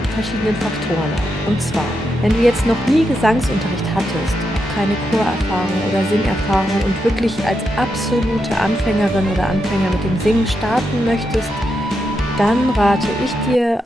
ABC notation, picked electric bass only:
X:1
M:4/4
L:1/8
Q:1/4=106
K:Dmix
V:1 name="Picked electric bass" clef=bass
A,,,2 D,,2 G,,, E,,, E,,, E,,, | A,,, C,, A,,, A,,, D,, A,,, C,, A,,, | D,,2 ^D,, G,,3 =D,, G,, | D,, D,, D,, D,, D,, D,, A,,, G,,, |
G,,, G,,, G,,, G,,, G,,, G,,, G,,, G,,, | D,, D,, D,, D,, D,, D,, D,, D,, |]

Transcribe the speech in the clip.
verschiedenen Faktoren ab. Und zwar, wenn du jetzt noch nie Gesangsunterricht hattest, auch keine Chorerfahrung oder Singerfahrung und wirklich als absolute Anfängerin oder Anfänger mit dem Singen starten möchtest, dann rate ich dir